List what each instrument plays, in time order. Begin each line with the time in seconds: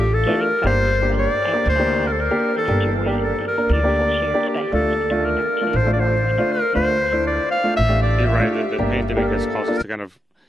Already playing: upright bass A1, clarinet G4
0.14 clarinet A4
0.27 upright piano A3 D4 F4
0.41 clarinet A#4
0.63 upright bass G1, upright piano A#3 D4 G4, clarinet C5
1.02 upright piano A#3 D4 G4
1.18 clarinet D5
1.53 upright piano A#3 D4 G4
1.66 upright bass D2, clarinet C5
1.79 upright piano A#3 D4 G4
2.07 clarinet A#4
2.12 clarinet A4
2.21 clarinet A#4
2.31 upright piano A#3 D4 G4
2.57 clarinet A4
2.68 upright bass G1, upright piano A#3 D4 G4
3.06 upright piano A#3 D4 G4
3.24 clarinet A4
3.48 clarinet A#4
3.58 upright piano A#3 D4 A#4
3.69 upright bass D2, clarinet D5
3.84 upright piano A#3 D4 G4
4.34 upright piano A#3 D4 G4
4.48 clarinet G4
4.72 upright bass D2, upright piano A3 D4 F4, clarinet A4
5.10 upright piano A3 D4 F4
5.25 clarinet A#4
5.61 upright piano A3 D4 F4
5.73 upright bass A1, clarinet C5
5.86 upright piano A3 D4 F4
5.93 clarinet D5
6.00 clarinet C5
6.38 upright piano A3 D4 F4
6.52 clarinet A#4
6.74 upright bass D2, upright piano A3 D4 F4, clarinet C5
7.12 upright piano A3 D4 E4
7.27 clarinet D5
7.51 clarinet F5
7.63 upright piano A3 D4 F4
7.76 upright bass A1, clarinet E5
7.89 upright piano A3 D4 G4
8.02 clarinet D5
8.26 clarinet E5
8.40 upright piano A3 D4 F4
8.44 clarinet A4
8.51 clarinet G4
8.78 upright bass G1, upright piano A#3 D4 G4
9.17 upright piano A#3 D4 G4
9.22 clarinet A#4
9.27 clarinet A4
9.68 upright piano A#3 D4 F4
9.78 clarinet A#4